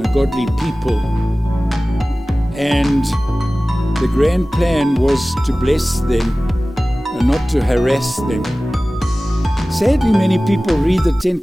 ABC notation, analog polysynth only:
X:1
M:4/4
L:1/16
Q:1/4=107
K:Alyd
V:1 name="Analog polysynth"
[F,A,CE]4- [F,A,CE] z [F,A,CE]3 z [F,A,CE]2 z [F,A,CE]2 z | [F,A,CE]4- [F,A,CE] z [F,A,CF]3 z [F,A,CE]2 z [F,A,CE]2 z | [F,B,EF]4- [F,B,EF] z [F,B,EF]3 z [F,B,EF]2 z [F,B,EF]2 z | [F,B,DF]4- [F,B,DF] z [F,B,DG]3 z [F,B,DA]2 z [F,B,DF]2 z |
[A,CEF]3 z [A,CEF]2 [A,CEF]6 z4 |]